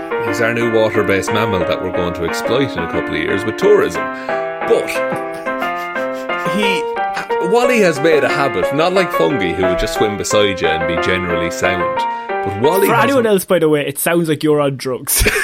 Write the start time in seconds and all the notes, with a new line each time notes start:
0.11 A#2 A#3 A#4
0.26 D3 D4 F4
0.61 D3 D4 F4
0.94 D3 D4 F4
1.27 A#2 A#3 A#4
1.60 C#3 C#4 D#4
1.93 C#3 C#4 D#4
2.28 A#2 A#3 A#4
2.44 C#3 C#4 D#4
2.78 B2 B3 B4
2.93 D3 D4 F4
3.28 D3 D4 F4
3.61 D3 D4 F4
3.95 C3 C4 C5
4.29 E3 E4 G4
4.61 E3 E4 G4
4.95 C3 C4 C5
5.12 E3 E4 G4
5.46 C3 C4 C5
5.61 F3 F4 F5
5.95 C3 C4 C5
6.29 F3 F4 F5
6.45 C4 C5 C6
6.62 A#3 A#4 A#5
6.96 G3 G4 G5
7.29 A#3 A#4 A#5
7.64 C#4 C#5 C#6
7.95 G3 G4 G5
8.12 C#3 C#4 C#5
8.29 F3 F4 F5
8.63 C#3 C#4 C#5
8.96 F3 F4 F5
9.13 C#4 C#5 C#6
9.30 G3 G4 G5
9.63 E3 E4 E5
9.95 G3 G4 G5
10.30 C4 C5 C6
10.64 G3 G4 G5
10.81 C3 C4 C5
10.96 F3 F4 F5
11.29 C3 C4 C5
11.63 F3 F4 F5
11.80 C4 C5 C6
11.96 A#3 A#4 A#5
12.29 G3 G4 G5
12.63 A#3 A#4 A#5
12.98 C#4 C#5 C#6